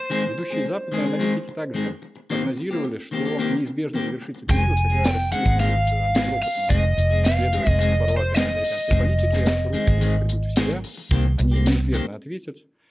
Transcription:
Already playing: overdriven electric guitar C5
0.10 clean electric guitar D#3 G#3 C4 G#4
0.24 muted clean electric guitar stroke
0.38 muted clean electric guitar stroke
0.50 clean electric guitar G#3 C4 G#4
0.65 muted clean electric guitar stroke
0.92 clean electric guitar D#3 G#3 C4 G#4
1.06 clean electric guitar G#3 C4 G#4
1.19 clean electric guitar D#3 G#3 C4 G#4
1.34 muted clean electric guitar stroke
1.48 muted clean electric guitar stroke
1.74 clean electric guitar D#3 G#3 C4 G#4
1.88 muted clean electric guitar stroke
2.02 muted clean electric guitar stroke
2.16 muted clean electric guitar stroke
2.30 clean electric guitar D#3 A#3 C4 G4
2.44 muted clean electric guitar stroke
2.57 muted clean electric guitar stroke
2.71 clean electric guitar A#3 C4 G4
2.84 muted clean electric guitar stroke
3.11 clean electric guitar D#3 A#3 C4 G4
3.25 clean electric guitar A#3 C4 G4
3.39 clean electric guitar D#3 A#3 C4 G4
3.54 muted clean electric guitar stroke
3.66 muted clean electric guitar stroke
3.94 clean electric guitar D#3 A#3 C4 G4
4.08 muted clean electric guitar stroke
4.21 muted clean electric guitar stroke
4.35 muted clean electric guitar stroke
4.49 fingered electric bass F1, clean electric guitar D#3 G#3 C4 G#4, overdriven electric guitar G#5, kick, closed hi-hat
4.63 muted clean electric guitar stroke
4.76 muted clean electric guitar stroke, closed hi-hat
4.90 clean electric guitar G#3 C4 G#4
5.04 muted clean electric guitar stroke, snare, closed hi-hat
5.09 overdriven electric guitar G5
5.32 clean electric guitar D#3 G#3 C4 G#4, overdriven electric guitar F#5, closed hi-hat
5.45 fingered electric bass G#1, clean electric guitar G#3 C4 G#4, kick
5.59 clean electric guitar D#3 G#3 C4 G#4, overdriven electric guitar F5, closed hi-hat
5.73 muted clean electric guitar stroke
5.87 muted clean electric guitar stroke, closed hi-hat
6.15 clean electric guitar D#3 G#3 C4 G#4, snare, closed hi-hat
6.29 muted clean electric guitar stroke
6.42 overdriven electric guitar F5, muted clean electric guitar stroke, open hi-hat
6.55 muted clean electric guitar stroke
6.69 fingered electric bass F1, clean electric guitar D#3 G#3 C4 G#4, overdriven electric guitar D#5, kick, closed hi-hat
6.84 muted clean electric guitar stroke
6.97 fingered electric bass F1, muted clean electric guitar stroke, closed hi-hat
7.11 clean electric guitar G#3 C4 G#4
7.24 overdriven electric guitar F5, muted clean electric guitar stroke, snare, closed hi-hat
7.52 clean electric guitar D#3 G#3 C4 G#4, closed hi-hat
7.66 fingered electric bass F1, clean electric guitar G#3 C4 G#4, overdriven electric guitar D#5, kick
7.79 clean electric guitar D#3 G#3 C4 G#4, overdriven electric guitar D#5, closed hi-hat
7.93 muted clean electric guitar stroke
8.07 muted clean electric guitar stroke, closed hi-hat
8.17 overdriven electric guitar C5
8.34 clean electric guitar D#3 G#3 C4 G#4, overdriven electric guitar D#5, snare, closed hi-hat
8.49 muted clean electric guitar stroke
8.63 muted clean electric guitar stroke, open hi-hat
8.78 muted clean electric guitar stroke
8.91 fingered electric bass F1, clean electric guitar D#3 G#3 C4 G#4, kick, closed hi-hat
9.05 muted clean electric guitar stroke
9.18 muted clean electric guitar stroke, closed hi-hat
9.32 clean electric guitar G#3 C4 G#4, snare
9.46 muted clean electric guitar stroke, snare, closed hi-hat
9.73 clean electric guitar D#3 G#3 C4 G#4, closed hi-hat
9.87 fingered electric bass G#1, clean electric guitar G#3 C4 G#4, kick
10.01 clean electric guitar D#3 G#3 C4 G#4, closed hi-hat
10.15 muted clean electric guitar stroke
10.29 muted clean electric guitar stroke, closed hi-hat
10.56 clean electric guitar D#3 G#3 C4 G#4, snare, closed hi-hat
10.71 muted clean electric guitar stroke
10.84 muted clean electric guitar stroke, open hi-hat
10.97 muted clean electric guitar stroke
11.11 fingered electric bass C2, clean electric guitar D#3 A#3 C4 G4, kick, closed hi-hat
11.25 muted clean electric guitar stroke
11.39 fingered electric bass C2, muted clean electric guitar stroke, closed hi-hat
11.51 clean electric guitar A#3 C4 G4
11.66 muted clean electric guitar stroke, snare, closed hi-hat
11.93 clean electric guitar D#3 A#3 C4 G4, closed hi-hat

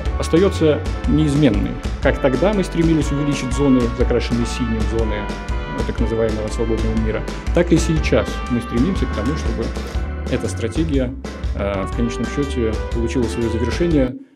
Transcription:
0.05 analog synth bass D2, upright piano D3 C4 D4 E4 F#4 A4, tonewheel organ F#3 C4 D4 E4 G#4, horn section A3 C4 F#4, kick, ride
0.12 tonewheel organ A4
0.35 analog synth bass E2, snare, clap, ride
0.45 upright piano C4 D4 E4 F#4 A4
0.53 analog synth bass F#2, ride
0.86 horn section C4 F#4 A4, kick, snare, clap, ride
0.95 upright piano C4 D4 E4 F#4 C5
1.04 analog synth bass D2, kick, ride
1.19 upright piano C4 D4 E4 F#4 C5
1.35 analog synth bass C2, snare, clap, ride
1.53 analog synth bass E1, upright piano C4 D4 E4 F#4 A4, kick, ride
1.84 analog synth bass F#1, kick, snare, clap, ride
2.02 analog synth bass G1, upright piano G2 B3 D4 E4 G4 A4, tonewheel organ G3 B3 D4 E4 A4, horn section D4 E4 A4, kick, ride
2.34 analog synth bass A1, snare, clap, ride
2.44 upright piano B3 D4 E4 G4 A4
2.52 analog synth bass G1, horn section D4 E4 B4, ride
2.82 kick, snare, clap, ride
2.92 upright piano B3 D4 E4 G4 A4
3.00 analog synth bass F#1, tonewheel organ F#3 A#3 C#4 E4 A#4, horn section E4 A#4 C#5, kick, ride
3.17 upright piano A#3 C#4 E4 F#4 A#4
3.32 snare, clap, ride
3.51 analog synth bass E1, upright piano A#3 C#4 E4 F#4 C#5, horn section E4 A#4 C#5, kick, ride
3.81 kick, snare, clap, ride
4.00 analog synth bass B1, upright piano B2 A3 B3 D4 F#4 A4, tonewheel organ F#3 A3 B3 D4 A4, horn section D4 F#4 A4, kick, ride
4.31 analog synth bass A1, snare, clap, ride
4.41 upright piano A3 B3 D4 F#4 A4
4.48 analog synth bass B1, ride
4.81 kick, snare, clap, ride
4.90 upright piano A3 B3 D4 F#4 A4
4.99 analog synth bass G1, upright piano G2, tonewheel organ F3 G#3 B3 D4 G5, horn section D4 F4 B4, kick, ride
5.15 upright piano G#3 B3 D4 F4 G4
5.30 snare, clap, ride
5.48 analog synth bass F1, upright piano G#3 B3 D4 F4 G#4, horn section D4 F4 B4, kick, ride
5.79 kick, snare, clap, ride
5.97 analog synth bass C2, upright piano C3 A3 C4 D4 E4 G4, tonewheel organ D3 G3 A3 C4 E4, horn section D4 E4 A4, kick, ride
6.28 analog synth bass B1, snare, clap, ride
6.38 upright piano A3 C4 D4 E4 G4
6.47 analog synth bass A1, horn section E4 A4 C5, ride
6.78 kick, snare, clap, ride
6.88 upright piano A3 C4 D4 E4 F#4
6.97 analog synth bass G1, horn section D4 E4 B4, kick, ride
7.12 upright piano A3 C4 D4 E4 G4
7.28 snare, clap, ride
7.46 analog synth bass B1, upright piano A3 C4 D4 E4 F#4, kick, ride
7.77 horn section A4, kick, snare, clap, ride
7.96 analog synth bass D2, tonewheel organ D3 G3 A3 C4 G4, upright piano D3 A3 C4 D4 G4 A4, horn section C4 G4, kick, ride
8.27 analog synth bass A1, snare, clap, ride
8.37 upright piano A3 C4 D4 G4 A4
8.46 analog synth bass C2, ride
8.77 horn section A3 C4 F#4, kick, snare, clap, ride
8.87 upright piano A3 C4 D4 G4 B4
8.95 analog synth bass D2, tonewheel organ D3 F#3 A3 C4 E4, upright piano D3, kick, snare
9.11 upright piano C4 D4 E4 F#4 A4, snare
9.26 clap
9.36 snare
9.44 analog synth bass B1, upright piano C4 D4 E4 F#4 C5, kick, snare
9.61 snare
9.75 analog synth bass C2, snare, clap
9.86 snare
9.94 analog synth bass D2, upright piano D3 C4 D4 E4 F#4, tonewheel organ E3 F#3 C4, kick, closed hi-hat
10.26 snare, closed hi-hat
10.36 upright piano C4 D4 E4 F#4
10.44 analog synth bass F#2, closed hi-hat
10.76 analog synth bass E2, upright piano C4 D4 E4 A4, kick, snare, closed hi-hat
10.93 analog synth bass C2, kick, closed hi-hat
11.24 tonewheel organ E3 F#3 C4, upright piano C4 D4 E4 A4, snare, closed hi-hat
11.43 analog synth bass D2, kick, snare
11.58 upright piano C4 D4 E4 A4, high tom
11.74 analog synth bass F#1, horn section F#4, alto saxophone F#4, mid tom
11.83 floor tom
11.92 analog synth bass G1, upright piano G2 G3 B3 D4 G4, horn section B3 D4 G4, alto saxophone G4, kick, closed hi-hat
12.23 analog synth bass B1, horn section B3 D4 G4, alto saxophone G4, snare, clap, closed hi-hat
12.34 upright piano G3 B3 D4 G4
12.42 analog synth bass D2, closed hi-hat
12.71 upright piano G3 B3 D4, alto saxophone B4, horn section B4, kick, snare, clap, closed hi-hat
12.75 upright piano G4
12.87 alto saxophone B4 C5, horn section B4
12.91 analog synth bass D2, upright piano G3 B3 D4 E4, horn section D4 G4, kick, closed hi-hat
13.21 alto saxophone A4, horn section A4, snare, clap, closed hi-hat
13.33 upright piano G3 B3 D4 A4, clean electric guitar G4
13.41 analog synth bass E2, clean electric guitar A4, alto saxophone B4, horn section B4, closed hi-hat
13.58 clean electric guitar B4
13.71 analog synth bass F#1, upright piano G3 B3 D4 G4, horn section C4 E4 A4, alto saxophone A4, kick, snare, clap, closed hi-hat
13.91 analog synth bass G1, upright piano G2 G3 C4 E4 G4, kick, closed hi-hat

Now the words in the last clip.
остается неизменной. Как тогда мы стремились увеличить зоны, закрашенные синим, зоны э, так называемого свободного мира, так и сейчас мы стремимся к тому, чтобы эта стратегия э, в конечном счете получила свое завершение